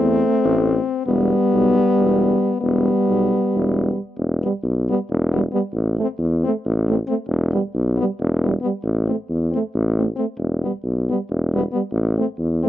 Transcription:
Already playing: tuba E2, euphonium A3, french horn C4
0.44 tuba A1
1.06 tuba E1, euphonium G3, french horn B3
1.53 tuba B1
1.99 tuba E1
2.61 tuba E1, euphonium G3, french horn B3
3.08 tuba B1
3.54 tuba E1
4.17 tuba E1
4.42 euphonium G3, french horn B3
4.63 tuba B1
4.89 euphonium G3, french horn B3
5.10 tuba E1
5.32 euphonium G3, french horn B3
5.52 euphonium G3, french horn B3
5.72 tuba A1
5.98 euphonium A3, french horn C4
6.18 tuba E2
6.43 euphonium A3, french horn C4
6.65 tuba A1
6.89 euphonium A3, french horn C4
7.07 euphonium A3, french horn C4
7.27 tuba E1
7.51 euphonium G3, french horn B3
7.74 tuba B1
7.97 french horn B3
8.01 euphonium G3
8.20 tuba E1
8.41 french horn B3
8.46 euphonium G3
8.61 euphonium G3, french horn B3
8.82 tuba A1
9.06 euphonium A3, french horn C4
9.29 tuba E2
9.51 french horn C4
9.55 euphonium A3
9.75 tuba A1
9.96 euphonium A3, french horn C4
10.16 euphonium A3, french horn C4
10.37 tuba E1
10.63 euphonium G3, french horn B3
10.83 tuba B1
11.09 euphonium G3, french horn B3
11.30 tuba E1
11.54 euphonium G3, french horn B3
11.72 euphonium G3, french horn B3
11.91 tuba A1
12.18 euphonium A3, french horn C4
12.38 tuba E2
12.63 euphonium A3, french horn C4

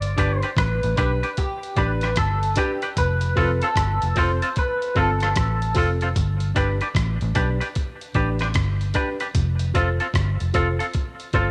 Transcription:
Already playing: fingered electric bass G1, clean electric guitar D5
0.02 closed hi-hat
0.16 fingered electric bass G1, grand piano D4 G4 B4, clean electric guitar D4 G4 B4, kick, closed hi-hat
0.38 clean electric guitar C5
0.43 clean electric guitar D4 G4 B4, closed hi-hat
0.57 fingered electric bass A1, clean electric guitar B4, kick, cross-stick, closed hi-hat
0.83 fingered electric bass A1, closed hi-hat
0.96 fingered electric bass B1, grand piano D4 G4 B4, clean electric guitar D4 G4 B4, kick, closed hi-hat
1.23 clean electric guitar D4 G4 B4, closed hi-hat
1.37 clean electric guitar G4, kick, closed hi-hat
1.63 closed hi-hat
1.76 fingered electric bass A1, grand piano D4 G4 B4, clean electric guitar D4 G4 B4, kick, closed hi-hat
2.01 clean electric guitar D4 G4 B4, cross-stick, closed hi-hat
2.16 fingered electric bass G1, clean electric guitar A4, kick, cross-stick, closed hi-hat
2.43 closed hi-hat
2.56 grand piano D4 G4 B4, clean electric guitar D4 G4 B4, kick, closed hi-hat
2.82 clean electric guitar D4 G4 B4, closed hi-hat
2.97 fingered electric bass F1, clean electric guitar B4, kick, closed hi-hat
3.21 closed hi-hat
3.36 fingered electric bass F1, grand piano C4 F4 A4, clean electric guitar C4 F4 A4, kick, open hi-hat
3.62 clean electric guitar C4 F4 A4, closed hi-hat
3.76 fingered electric bass G1, kick, cross-stick, closed hi-hat
4.02 fingered electric bass F1, closed hi-hat
4.15 fingered electric bass F1, grand piano C4 F4 A4, clean electric guitar C4 F4 A4 C5, kick, open hi-hat
4.42 clean electric guitar C4 F4 A4, closed hi-hat
4.56 clean electric guitar B4, kick, closed hi-hat
4.82 closed hi-hat
4.95 fingered electric bass G1, grand piano C4 F4 A4, clean electric guitar C4 F4 A4, kick, open hi-hat
5.20 clean electric guitar C4 F4 A4, cross-stick, closed hi-hat
5.36 fingered electric bass A1, kick, cross-stick, closed hi-hat
5.62 closed hi-hat
5.74 fingered electric bass F1, grand piano C4 F4 A4, clean electric guitar C4 F4 A4, kick, open hi-hat
6.01 clean electric guitar C4 F4 A4, closed hi-hat
6.16 fingered electric bass G1, kick, closed hi-hat
6.40 closed hi-hat
6.54 fingered electric bass G1, grand piano D4 G4 B4, clean electric guitar D4 G4 B4, kick, closed hi-hat
6.81 clean electric guitar D4 G4 B4, closed hi-hat
6.95 fingered electric bass A1, kick, cross-stick, closed hi-hat
7.21 fingered electric bass A1, closed hi-hat
7.35 fingered electric bass B1, grand piano D4 G4 B4, clean electric guitar D4 G4 B4, kick, closed hi-hat
7.61 clean electric guitar D4 G4 B4, closed hi-hat
7.75 kick, closed hi-hat
8.01 closed hi-hat
8.14 fingered electric bass A1, grand piano D4 G4 B4, clean electric guitar D4 G4 B4, kick, closed hi-hat
8.39 clean electric guitar D4 G4 B4, cross-stick, closed hi-hat
8.54 fingered electric bass G1, kick, cross-stick, closed hi-hat
8.81 closed hi-hat
8.94 grand piano D4 G4 B4, clean electric guitar D4 G4 B4, kick, closed hi-hat
9.20 clean electric guitar D4 G4 B4, closed hi-hat
9.35 fingered electric bass F1, kick, closed hi-hat
9.59 closed hi-hat
9.74 fingered electric bass F1, clean electric guitar C4 F4 A4, grand piano F4 A4 C5, kick, closed hi-hat
10.00 clean electric guitar C4 F4 A4, closed hi-hat
10.14 fingered electric bass G1, kick, cross-stick, closed hi-hat
10.40 fingered electric bass F1, closed hi-hat
10.54 fingered electric bass F1, clean electric guitar C4 F4 A4, grand piano F4 A4 C5, kick, closed hi-hat
10.79 clean electric guitar C4 F4 A4, closed hi-hat
10.94 kick, closed hi-hat
11.20 closed hi-hat
11.33 fingered electric bass G1, clean electric guitar C4 F4 A4, grand piano F4 A4 C5, kick, closed hi-hat

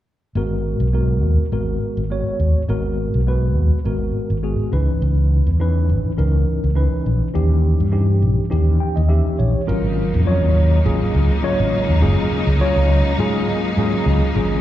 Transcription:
0.35 fretless electric bass G#1, tine electric piano G#3 B3 F#4 A#4
0.80 fretless electric bass B1
0.93 tine electric piano G#3 B3 F#4 A#4
1.23 fretless electric bass D#2
1.52 fretless electric bass G#1, tine electric piano G#3 B3 F#4 A#4
1.97 fretless electric bass G#1
2.10 tine electric piano G#3 B3 F#4 C#5
2.27 muted fretless electric bass stroke
2.40 fretless electric bass D#2
2.68 fretless electric bass G#1, tine electric piano G#3 B3 F#4 A#4
3.14 fretless electric bass B1
3.27 tine electric piano G#3 B3 F#4 B4
3.56 fretless electric bass D#2
3.85 fretless electric bass G#1, tine electric piano G#3 B3 F#4 A#4
4.30 fretless electric bass G#1
4.43 tine electric piano G#3 B3 F#4 G#4
4.59 muted fretless electric bass stroke
4.72 fretless electric bass C#2, tine electric piano E3 C#4 D#4 B4
5.02 fretless electric bass C#2
5.47 fretless electric bass E2
5.59 tine electric piano E3 C#4 D#4 B4
5.89 fretless electric bass G#1
6.17 fretless electric bass C#2, tine electric piano E3 C#4 D#4 A#4
6.64 fretless electric bass C#2
6.75 tine electric piano E3 C#4 D#4 B4
6.93 muted fretless electric bass stroke
7.06 fretless electric bass A#1
7.34 fretless electric bass D#2, tine electric piano E3 C#4 D#4 G4
7.80 fretless electric bass G2
7.92 tine electric piano E3 C#4 D#4 G4
8.22 fretless electric bass A#1
8.50 fretless electric bass D#2, tine electric piano E3 C#4 D#4 G4
8.80 tine electric piano G5
8.96 fretless electric bass D#2, tine electric piano D#5
9.08 tine electric piano E3 C#4 D#4 G4 E5
9.27 muted fretless electric bass stroke
9.39 fretless electric bass A#1, tine electric piano C#5
9.67 fretless electric bass G#1, string section C#3 G#3 A#3 D#4, tine electric piano F#3 C#4 F4 A#4
10.14 fretless electric bass F2
10.26 tine electric piano F#3 C#4 F4 C#5
10.43 fretless electric bass D#2
10.85 fretless electric bass G#1, tine electric piano F#3 C#4 F4 G#4
11.15 fretless electric bass C#2
11.43 tine electric piano F#3 C#4 F4 C#5, muted fretless electric bass stroke
11.60 fretless electric bass G#1
11.89 fretless electric bass D#2
12.01 fretless electric bass F#1, tine electric piano F#3 C#4 F4 G#4
12.31 muted fretless electric bass stroke
12.47 fretless electric bass C#2
12.60 tine electric piano F#3 C#4 F4 C#5, muted fretless electric bass stroke
12.76 fretless electric bass C#2
13.18 fretless electric bass G#2, tine electric piano F#3 C#4 F4 G#4
13.77 fretless electric bass G#2, tine electric piano F#3 C#4 F4 G#4
13.93 muted fretless electric bass stroke
14.06 fretless electric bass C#2
14.35 fretless electric bass G#1, tine electric piano F#3 C#4 F4 G#4

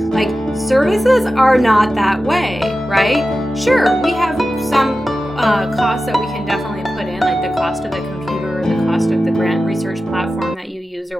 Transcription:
Already playing: nylon-string guitar A2 A3 E4, felt piano E3 C4, five-string banjo A4
0.11 nylon-string guitar D2 D3 A3 D4 F#4, felt piano A3
0.47 felt piano D4, nylon-string guitar D4
0.82 nylon-string guitar D3 A3, felt piano A3 D4 F#4
1.53 nylon-string guitar A2, felt piano A3 D4 F#4
1.90 nylon-string guitar D4
2.24 nylon-string guitar D3, felt piano A3
2.61 nylon-string guitar A3, five-string banjo E5
2.95 nylon-string guitar D2 D3 A3 D4 F#4, felt piano A3, five-string banjo E5
3.15 five-string banjo E5
3.30 felt piano D4, nylon-string guitar D4
3.66 nylon-string guitar D3 A3, felt piano A3 D4 F#4
3.86 five-string banjo F#5
4.04 five-string banjo E5
4.36 nylon-string guitar A2, felt piano A3 D4 F#4, five-string banjo B4
4.72 nylon-string guitar D4, five-string banjo A4 C5
5.07 nylon-string guitar D3, felt piano A3, five-string banjo D5
5.43 nylon-string guitar A3, five-string banjo E5
5.78 nylon-string guitar D2 F#4, felt piano A3, five-string banjo F#5
6.14 felt piano D4, nylon-string guitar D4, five-string banjo B5
6.49 nylon-string guitar D3 A3, felt piano A3 D4 F#4, five-string banjo A5
6.85 five-string banjo A5
7.21 nylon-string guitar A2, felt piano A3 D4 F#4, five-string banjo F#5
7.57 nylon-string guitar D4, five-string banjo E5
7.92 nylon-string guitar D3, felt piano A3, five-string banjo D5
8.28 nylon-string guitar A3, five-string banjo C5
8.63 nylon-string guitar A2 E3 A3 C4 E4, felt piano E3
8.99 felt piano A3, nylon-string guitar C4
9.34 felt piano E3 A3 C4, nylon-string guitar E3 A3
10.06 nylon-string guitar E2, felt piano E3 A3 C4
10.42 nylon-string guitar C4, five-string banjo C5

